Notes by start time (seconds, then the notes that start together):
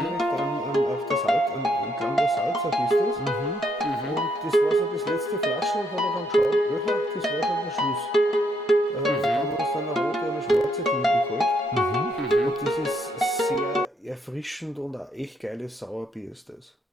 0.20 F4
0.38 F4
0.74 G#4
1.10 C#5
1.28 F5
1.65 G#5
2.01 F4
2.18 F5
2.37 F5
2.55 C6
2.72 G#5
2.90 G#4
3.26 B4
3.62 D#5
3.81 G#5
4.17 B5
4.53 G#4
4.71 G#4
5.07 B4
5.43 D#5
5.62 G#5
5.98 B5
6.34 G#4
6.52 G#4
6.88 B4
7.24 D#5
7.42 G#5
7.78 B5
8.14 G#4
8.33 G#4
8.69 G#4
9.05 C#5
9.23 F5
9.59 G#5
9.96 F4
10.14 F4
10.49 G#4
10.86 C#5
11.04 F5
11.40 G#5
11.76 F#4
11.94 F#4
12.31 G#4
12.66 A#4
12.85 C#5
13.21 F#5
13.39 A#4
13.57 F#4
13.75 F#4